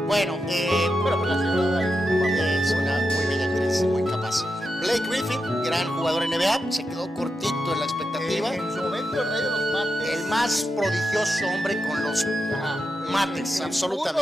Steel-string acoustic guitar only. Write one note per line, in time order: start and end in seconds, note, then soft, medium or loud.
0.00 0.42 E3 medium
0.00 0.15 E4 medium
0.00 0.71 G#4 medium
0.16 0.68 E4 medium
0.43 0.68 E3 medium
0.70 2.35 F#2 medium
0.70 2.36 G#4 medium
1.00 1.82 A3 medium
1.28 2.94 C#4 medium
1.53 2.08 F#3 medium
1.83 2.41 A3 medium
2.09 2.35 F#3 medium
2.37 4.04 F#2 medium
2.37 4.04 G#4 medium
2.67 3.51 A3 medium
2.94 3.10 B3 medium
3.10 4.08 C#4 medium
3.23 3.78 F#3 medium
3.52 4.05 A3 medium
3.79 4.04 F#3 medium
4.06 5.19 A2 medium
4.36 6.04 E3 medium
4.65 6.32 C#4 soft
4.93 5.74 A3 medium
5.21 5.47 A2 medium
5.48 5.76 B2 medium
5.76 6.04 C#3 medium
6.04 6.87 E3 medium
6.32 7.42 C#4 medium
6.62 7.16 B3 medium
6.87 7.71 E3 medium
7.17 7.42 B3 medium
7.43 7.72 C#3 medium
7.71 8.56 E3 medium
8.01 9.10 C#4 soft
8.28 8.83 A3 medium
8.56 9.12 E3 medium
8.83 9.41 A3 soft
9.12 10.82 D3 medium
9.42 10.26 A3 medium
9.72 13.22 E4 medium
10.00 10.55 D4 medium
10.29 10.80 A3 soft
10.57 10.81 D4 soft
10.84 12.51 A2 medium
11.13 11.97 E3 medium
11.40 13.08 C#4 medium
11.70 12.24 A3 medium
11.97 12.79 E3 medium
12.25 12.49 A3 medium
12.51 12.79 C#3 medium
12.79 13.64 E3 medium
13.08 13.89 C#4 medium
13.36 13.89 B3 medium
13.65 13.89 E3 medium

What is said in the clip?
Bueno, eh, Bueno, pero la señora Dario es muy guapa. es muy una bonita. muy bella actriz y muy capaz. Blake Griffin, gran jugador en NBA, se quedó cortito en la expectativa. Eh, en su momento, el rey de los mates. el más prodigioso hombre con los Ajá, mates, el- absolutamente.